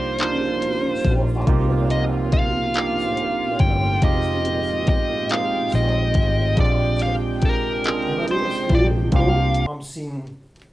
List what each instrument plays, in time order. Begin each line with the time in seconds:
Already playing: fingered electric bass C2, string section F3 G3 F4 D5, tine electric piano A#3 D4 D#4 F4 G4, lead electric guitar C5
0.19 tine electric piano A#3 D4 D#4 F4 A#4, lead electric guitar C5, clap, closed hi-hat
0.62 fingered electric bass D2, closed hi-hat
1.05 fingered electric bass A#1, kick, closed hi-hat
1.47 fingered electric bass C2, tine electric piano A#3 C4 D#4 F4 G4, string section A#3 C4, kick, closed hi-hat
1.90 lead electric guitar D#5, closed hi-hat
2.32 lead electric guitar F5, kick, closed hi-hat
2.74 tine electric piano A#3 D4 D#4 F4 G4, clap, closed hi-hat
3.17 closed hi-hat
3.59 fingered electric bass G1, lead electric guitar G5, kick, closed hi-hat
4.02 fingered electric bass F1, tine electric piano G#3 C4 D#4 F4 G4, string section G#3 G5, lead electric guitar D#5, kick, closed hi-hat
4.45 closed hi-hat
4.87 fingered electric bass G1, lead electric guitar D#5, kick, closed hi-hat
5.29 tine electric piano G#3 C4 D#4 F4 G#4, lead electric guitar F5, clap, closed hi-hat
5.72 fingered electric bass A#1, lead electric guitar D#5, closed hi-hat
6.14 fingered electric bass G#1, kick, closed hi-hat
6.57 fingered electric bass A#1, string section C3 D4, tine electric piano G#3 C4 D4 F4 G4, lead electric guitar D5, kick, closed hi-hat
6.99 lead electric guitar F5, closed hi-hat
7.42 lead electric guitar A#4, kick, closed hi-hat
7.84 tine electric piano G#3 C4 C#4 F4 G#4, clap, closed hi-hat
7.93 tine electric piano D4
8.28 lead electric guitar C5, closed hi-hat
8.70 fingered electric bass A#1, kick, closed hi-hat
8.75 lead electric guitar D5
9.12 fingered electric bass C2, tine electric piano A#3 C4 D4 F4 G4, string section A#3 F4, kick, closed hi-hat
9.16 lead electric guitar F5
9.55 closed hi-hat